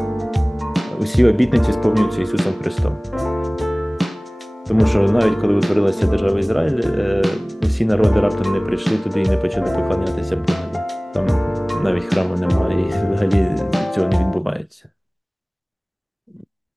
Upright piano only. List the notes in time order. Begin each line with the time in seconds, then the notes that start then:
Already playing: A3 A#3 D4 F4
1.52 A#3
1.56 D4
1.60 F4
1.64 A4
3.13 C4 E5
3.21 F4
3.25 A4
4.78 A#3 D4 F4
4.84 A4
5.97 A3
6.01 C4
6.05 E5
6.09 G4
8.00 A#3
8.04 D4
8.08 F4
8.12 A4
9.13 A#4
9.27 D5
9.54 F5
9.62 C4
9.66 E5
9.70 F4
9.75 A4
10.49 E5
10.75 F5
11.16 D5
11.27 A#3 D4
11.31 F4 A4
12.46 E3 C4
12.52 G4 E5
12.58 A4
12.92 F5
13.33 F5
13.59 C5
13.74 D5 G5
13.99 E5
14.13 F5 A5